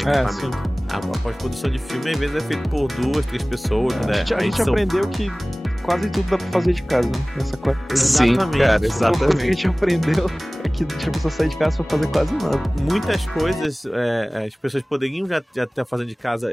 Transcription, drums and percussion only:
0.03 closed hi-hat medium
0.15 kick loud
0.15 clap loud
0.28 closed hi-hat soft
0.40 open hi-hat loud
0.52 closed hi-hat medium
0.65 kick loud
0.78 kick medium
0.78 closed hi-hat soft
0.90 open hi-hat loud
1.02 closed hi-hat medium
1.14 kick loud
1.14 clap loud
1.40 open hi-hat loud
1.53 closed hi-hat medium
1.65 kick loud
1.78 closed hi-hat soft
1.90 open hi-hat loud
2.03 closed hi-hat medium
2.14 kick loud
2.14 clap loud
2.28 closed hi-hat soft
2.40 open hi-hat loud
2.53 closed hi-hat medium
2.65 kick loud
2.77 closed hi-hat soft
2.90 open hi-hat loud
3.03 closed hi-hat medium
3.15 kick loud
3.15 clap loud
3.40 kick medium
3.40 open hi-hat loud
3.53 closed hi-hat medium
3.65 kick loud
3.90 open hi-hat loud
4.03 closed hi-hat medium
4.15 kick loud
4.15 clap loud
4.28 closed hi-hat soft
4.40 open hi-hat loud
4.53 closed hi-hat medium
4.65 kick loud
4.78 kick medium
4.78 closed hi-hat soft
4.90 open hi-hat loud
5.03 closed hi-hat medium
5.15 kick loud
5.15 clap loud
5.40 open hi-hat loud
5.53 closed hi-hat medium
5.65 kick loud
5.78 closed hi-hat soft
5.90 open hi-hat loud
6.03 closed hi-hat medium
6.15 kick loud
6.15 clap loud
6.28 closed hi-hat medium
6.40 open hi-hat loud
6.53 closed hi-hat medium
6.65 kick loud
6.78 closed hi-hat medium
6.90 open hi-hat medium
7.03 closed hi-hat medium
7.15 kick loud
7.15 clap loud
7.40 kick medium
7.40 open hi-hat loud
7.53 closed hi-hat medium
7.65 kick loud
7.90 open hi-hat loud
8.03 closed hi-hat medium
8.15 kick loud
8.15 clap loud
8.28 closed hi-hat medium
8.40 open hi-hat medium
8.53 closed hi-hat medium
8.65 kick loud
8.78 kick medium
8.78 closed hi-hat medium
8.90 open hi-hat medium
9.03 closed hi-hat medium
9.15 kick loud
9.15 clap loud
9.28 closed hi-hat soft
9.40 open hi-hat loud
9.53 closed hi-hat medium
9.65 kick loud
9.78 closed hi-hat soft
9.90 open hi-hat loud
10.03 closed hi-hat medium
10.15 kick loud
10.15 clap loud
10.28 closed hi-hat medium
10.40 open hi-hat loud
10.53 closed hi-hat medium
10.65 kick loud
10.78 closed hi-hat medium
10.90 open hi-hat loud
11.02 closed hi-hat medium
11.14 kick loud
11.14 clap loud
11.40 kick medium
11.40 open hi-hat loud
11.53 closed hi-hat medium
11.65 kick loud
11.90 open hi-hat loud
12.03 closed hi-hat medium
12.15 kick loud
12.15 clap loud
12.28 closed hi-hat medium
12.40 open hi-hat loud
12.53 closed hi-hat medium
12.65 kick loud
12.78 kick medium
12.78 closed hi-hat medium
12.90 open hi-hat loud
13.03 closed hi-hat medium
13.14 kick loud
13.14 clap loud
13.40 open hi-hat loud
13.52 closed hi-hat medium

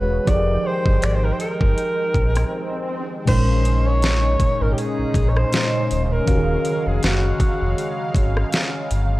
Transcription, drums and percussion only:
0.27 kick loud
0.27 closed hi-hat medium
0.86 kick loud
1.02 finger snap loud
1.02 closed hi-hat medium
1.40 closed hi-hat medium
1.61 kick loud
1.78 closed hi-hat medium
2.14 kick medium
2.14 closed hi-hat soft
2.35 cross-stick medium
2.35 closed hi-hat medium
3.27 kick loud
3.27 closed hi-hat medium
3.27 crash loud
3.65 closed hi-hat medium
4.02 snare loud
4.02 closed hi-hat medium
4.40 kick medium
4.40 closed hi-hat medium
4.78 closed hi-hat medium
5.14 kick medium
5.14 closed hi-hat medium
5.37 cross-stick medium
5.52 snare loud
5.52 closed hi-hat medium
5.91 closed hi-hat medium
6.27 kick loud
6.27 closed hi-hat medium
6.65 closed hi-hat medium
7.03 snare loud
7.03 closed hi-hat medium
7.40 kick medium
7.40 closed hi-hat medium
7.78 closed hi-hat medium
8.15 kick medium
8.15 closed hi-hat medium
8.37 cross-stick medium
8.53 snare loud
8.53 closed hi-hat medium
8.91 closed hi-hat medium

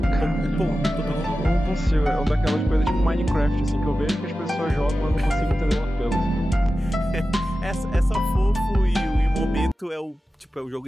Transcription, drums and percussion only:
0.03 kick loud
0.85 snare loud
1.45 kick medium
1.45 cross-stick medium
1.86 kick loud
2.26 kick loud
2.26 cross-stick medium
2.26 snare medium
2.47 snare loud
2.66 kick loud
2.87 kick medium
3.28 kick loud
3.28 closed hi-hat medium
3.68 closed hi-hat medium
4.09 snare loud
4.09 closed hi-hat medium
4.49 closed hi-hat medium
4.70 kick medium
4.70 cross-stick medium
4.89 closed hi-hat medium
5.11 kick loud
5.31 closed hi-hat medium
5.51 kick loud
5.51 cross-stick medium
5.71 snare loud
5.71 closed hi-hat medium
6.12 closed hi-hat medium
6.52 kick loud
6.52 closed hi-hat medium
6.92 closed hi-hat medium
7.33 snare loud
7.33 closed hi-hat medium
7.73 closed hi-hat medium
7.94 kick loud
7.94 cross-stick medium
8.14 closed hi-hat medium
8.35 kick loud
8.55 closed hi-hat medium
8.75 kick loud
8.75 cross-stick medium
8.95 snare loud
8.95 closed hi-hat medium
9.15 kick medium
9.36 closed hi-hat medium

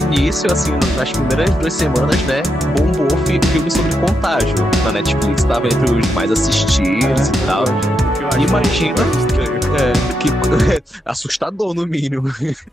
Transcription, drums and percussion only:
0.00 closed hi-hat medium
0.16 kick loud
0.16 closed hi-hat soft
0.33 closed hi-hat soft
0.49 closed hi-hat medium
0.65 closed hi-hat soft
0.82 kick loud
0.82 snare loud
0.82 closed hi-hat medium
0.98 closed hi-hat soft
1.14 closed hi-hat medium
1.31 closed hi-hat medium
1.47 kick loud
1.47 closed hi-hat soft
1.63 closed hi-hat soft
1.79 closed hi-hat medium
1.96 closed hi-hat medium
2.12 kick loud
2.12 snare loud
2.12 closed hi-hat medium
2.28 closed hi-hat soft
2.45 closed hi-hat medium
2.61 closed hi-hat soft
2.77 kick loud
2.77 closed hi-hat soft
2.94 closed hi-hat soft
3.10 closed hi-hat medium
3.26 closed hi-hat soft
3.42 kick loud
3.42 snare loud
3.42 closed hi-hat medium
3.59 closed hi-hat soft
3.75 snare medium
3.75 closed hi-hat medium
3.91 closed hi-hat medium
4.08 kick loud
4.08 closed hi-hat soft
4.24 closed hi-hat soft
4.40 closed hi-hat medium
4.57 closed hi-hat soft
4.73 kick loud
4.73 snare loud
4.73 closed hi-hat soft
4.89 closed hi-hat soft
5.05 closed hi-hat medium
5.22 closed hi-hat medium
5.38 kick loud
5.38 closed hi-hat soft
5.54 closed hi-hat soft
5.71 closed hi-hat medium
5.87 closed hi-hat soft
6.03 kick loud
6.03 snare loud
6.03 closed hi-hat soft
6.20 closed hi-hat soft
6.36 closed hi-hat medium
6.52 closed hi-hat soft
6.68 kick loud
6.68 closed hi-hat medium
6.85 closed hi-hat soft
7.01 closed hi-hat medium
7.17 closed hi-hat soft
7.34 kick loud
7.34 snare loud
7.34 closed hi-hat soft
7.50 closed hi-hat soft
7.66 closed hi-hat medium
7.83 closed hi-hat soft
7.99 kick loud
7.99 closed hi-hat soft
8.15 closed hi-hat soft
8.32 closed hi-hat medium
8.48 closed hi-hat soft
8.64 kick loud
8.64 snare loud
8.64 closed hi-hat medium
8.81 closed hi-hat soft
8.97 snare medium
8.97 closed hi-hat medium
9.13 closed hi-hat medium
9.29 kick loud
9.29 closed hi-hat soft
9.46 closed hi-hat soft
9.62 closed hi-hat medium
9.78 closed hi-hat medium
9.94 kick loud
9.94 snare loud
9.94 closed hi-hat soft
10.11 closed hi-hat soft
10.27 closed hi-hat medium
10.44 closed hi-hat medium
10.60 kick loud
10.60 closed hi-hat medium

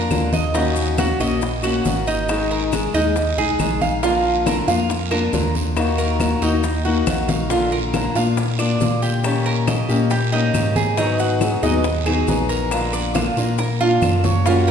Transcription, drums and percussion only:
0.11 high bongo soft
0.11 low bongo medium
0.11 high conga medium
0.11 short guiro medium
0.11 claves medium
0.11 maracas medium
0.33 high conga medium
0.33 short guiro medium
0.33 maracas soft
0.54 high bongo medium
0.54 high conga soft
0.54 long guiro medium
0.54 maracas medium
0.76 high bongo soft
0.76 high conga soft
0.76 maracas medium
0.98 high bongo medium
0.98 high conga loud
0.98 short guiro medium
0.98 claves medium
0.98 maracas medium
1.20 high bongo soft
1.20 high conga soft
1.20 short guiro medium
1.20 maracas soft
1.41 high bongo medium
1.41 high conga soft
1.41 long guiro medium
1.41 maracas medium
1.63 high conga soft
1.63 claves medium
1.63 maracas medium
1.85 high bongo soft
1.85 low bongo medium
1.85 high conga medium
1.85 short guiro medium
1.85 maracas medium
2.07 short guiro medium
2.07 maracas soft
2.29 high bongo medium
2.29 high conga soft
2.29 long guiro medium
2.29 claves medium
2.29 maracas medium
2.51 high bongo soft
2.51 high conga soft
2.72 high bongo medium
2.72 high conga loud
2.72 short guiro medium
2.72 claves medium
2.72 maracas medium
2.94 high bongo soft
2.94 short guiro medium
2.94 maracas soft
3.16 high bongo medium
3.16 high conga soft
3.16 long guiro medium
3.16 maracas medium
3.38 high conga soft
3.59 high bongo soft
3.59 low bongo medium
3.59 high conga medium
3.59 short guiro medium
3.59 claves medium
3.59 maracas medium
3.81 high conga medium
3.81 short guiro medium
3.81 maracas soft
4.03 high bongo medium
4.03 high conga soft
4.03 long guiro medium
4.03 maracas medium
4.25 high bongo soft
4.25 high conga soft
4.46 high bongo medium
4.46 high conga loud
4.46 short guiro medium
4.46 claves medium
4.46 maracas medium
4.68 high bongo soft
4.68 high conga soft
4.68 short guiro medium
4.68 maracas soft
4.90 high bongo medium
4.90 high conga soft
4.90 long guiro medium
4.90 maracas medium
5.12 high conga soft
5.12 claves medium
5.33 high bongo soft
5.33 low bongo medium
5.33 high conga medium
5.33 short guiro medium
5.33 maracas medium
5.55 high conga medium
5.55 short guiro medium
5.55 maracas soft
5.77 high bongo medium
5.77 high conga soft
5.77 long guiro medium
5.77 claves medium
5.77 maracas medium
5.98 high bongo soft
5.98 high conga soft
5.98 maracas medium
6.20 high bongo medium
6.20 high conga medium
6.20 short guiro medium
6.20 claves medium
6.20 maracas medium
6.42 high bongo soft
6.42 short guiro medium
6.42 maracas soft
6.63 high bongo medium
6.63 high conga soft
6.63 long guiro medium
6.63 maracas medium
6.86 high conga soft
7.07 high bongo loud
7.07 high conga loud
7.07 short guiro medium
7.07 claves medium
7.07 maracas medium
7.29 low bongo medium
7.29 high conga medium
7.29 short guiro medium
7.29 maracas soft
7.50 high bongo medium
7.50 high conga soft
7.50 long guiro medium
7.50 maracas medium
7.72 high bongo soft
7.72 high conga soft
7.94 high bongo medium
7.94 high conga loud
7.94 short guiro medium
7.94 claves medium
7.94 maracas medium
8.15 high bongo soft
8.15 high conga soft
8.15 short guiro medium
8.15 maracas soft
8.37 high bongo medium
8.37 high conga soft
8.37 long guiro medium
8.37 maracas medium
8.59 high conga soft
8.59 claves medium
8.59 maracas medium
8.81 high bongo soft
8.81 low bongo medium
8.81 high conga medium
8.81 short guiro medium
8.81 maracas medium
9.03 short guiro medium
9.03 maracas soft
9.24 high bongo medium
9.24 high conga soft
9.24 long guiro medium
9.24 claves medium
9.24 maracas medium
9.46 high bongo soft
9.46 high conga soft
9.68 high bongo medium
9.68 high conga loud
9.68 short guiro medium
9.68 claves medium
9.68 maracas medium
9.89 high bongo soft
9.89 short guiro medium
9.89 maracas soft
10.10 high bongo medium
10.10 high conga soft
10.10 long guiro medium
10.10 maracas medium
10.33 high conga soft
10.54 high bongo soft
10.54 low bongo medium
10.54 high conga medium
10.54 short guiro medium
10.54 claves medium
10.54 maracas medium
10.76 high conga medium
10.76 short guiro medium
10.76 maracas soft
10.97 high bongo medium
10.97 high conga soft
10.97 long guiro medium
10.97 maracas medium
11.19 high bongo soft
11.19 high conga soft
11.19 maracas medium
11.41 high bongo medium
11.41 high conga medium
11.41 short guiro medium
11.41 claves medium
11.41 maracas medium
11.63 high bongo soft
11.63 high conga soft
11.63 short guiro medium
11.63 maracas soft
11.84 high bongo medium
11.84 high conga soft
11.84 long guiro medium
11.84 maracas medium
12.07 high conga soft
12.07 claves medium
12.28 high bongo soft
12.28 low bongo medium
12.28 high conga medium
12.28 short guiro medium
12.28 maracas medium
12.49 short guiro medium
12.49 maracas soft
12.71 high bongo medium
12.71 high conga soft
12.71 long guiro medium
12.71 claves medium
12.71 maracas medium
12.93 high bongo soft
12.93 high conga soft
12.93 maracas medium
13.15 high bongo medium
13.15 high conga medium
13.15 short guiro medium
13.15 claves medium
13.15 maracas medium
13.37 high bongo soft
13.37 short guiro medium
13.37 maracas soft
13.58 high bongo medium
13.58 high conga soft
13.58 long guiro medium
13.58 maracas medium
13.80 high conga soft
14.02 high bongo medium
14.02 high conga medium
14.02 short guiro medium
14.02 claves medium
14.02 maracas medium
14.24 low bongo medium
14.24 high conga medium
14.24 short guiro medium
14.24 maracas soft
14.46 high bongo medium
14.46 high conga soft
14.46 long guiro medium
14.46 maracas medium
14.68 high bongo soft
14.68 high conga soft

